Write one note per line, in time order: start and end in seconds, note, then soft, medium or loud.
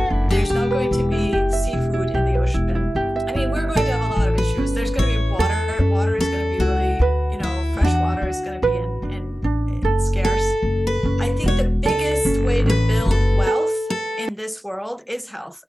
0.00 0.14 F#4 medium
0.00 0.59 A4 medium
0.00 0.71 B4 medium
0.10 0.44 F#1 medium
0.10 0.29 D4 medium
0.10 0.27 E4 medium
0.30 0.59 D4 medium
0.30 2.91 G4 medium
0.50 0.84 E1 medium
0.50 1.12 G4 medium
0.71 1.52 B4 medium
0.91 1.25 E1 medium
0.91 1.12 E4 medium
1.12 1.72 E4 soft
1.33 1.66 F#1 medium
1.33 2.13 G4 medium
1.53 3.15 E5 medium
1.73 2.07 E1 medium
1.73 1.93 E4 medium
1.94 2.34 E4 medium
2.14 2.47 B1 medium
2.14 2.95 G4 medium
2.34 2.54 B4 soft
2.54 2.88 E1 medium
2.54 2.75 E4 medium
2.75 3.36 E4 medium
2.95 3.28 G1 medium
2.95 3.85 G4 medium
3.16 3.76 E5 medium
3.35 3.68 G1 medium
3.35 3.56 E4 medium
3.56 4.98 E4 medium
3.75 4.09 A1 loud
3.75 5.39 A4 medium
3.75 4.38 A4 medium
4.16 4.50 A1 loud
4.38 4.98 B4 medium
4.56 4.90 G1 medium
4.56 5.79 C#4 medium
4.98 5.31 A1 medium
4.98 6.60 E4 medium
4.98 5.40 C#5 medium
5.39 5.72 E2 medium
5.39 7.05 A4 medium
5.39 6.19 A4 loud
5.79 6.12 F#2 medium
5.79 6.20 C#4 medium
6.18 6.52 E2 medium
6.18 7.09 C#4 medium
6.18 6.61 A4 medium
6.59 6.92 C#2 medium
6.59 7.09 E4 medium
6.59 7.43 F#4 medium
6.99 7.33 D2 medium
6.99 8.62 B4 medium
7.40 7.74 D2 medium
7.40 7.84 E4 medium
7.81 8.14 E2 medium
7.81 9.02 D4 medium
7.81 9.40 F#4 medium
8.21 8.55 D2 medium
8.21 11.45 F#4 medium
8.62 8.95 A1 medium
8.62 9.84 B4 medium
9.02 9.35 F#1 medium
9.02 9.43 D4 soft
9.42 9.76 A1 medium
9.42 9.92 D4 medium
9.82 10.49 F#1 medium
9.82 10.25 A4 medium
10.25 11.85 A4 medium
10.25 10.86 A4 medium
10.62 10.96 F#1 medium
10.87 11.47 B4 medium
11.03 11.37 F#1 medium
11.03 12.24 C#4 medium
11.44 11.77 E1 medium
11.44 13.05 F#4 medium
11.48 11.58 C#5 medium
11.85 12.18 C#2 medium
11.85 13.47 A4 medium
11.85 12.64 A4 medium
12.25 12.65 F#1 loud
12.25 12.65 C#4 medium
12.65 12.99 A1 medium
12.65 13.55 C#4 medium
12.70 13.05 B4 medium
13.06 13.39 F#1 loud
13.06 13.55 F#4 medium
13.11 13.89 A4 medium
13.47 14.29 A4 medium
13.90 14.29 A4 medium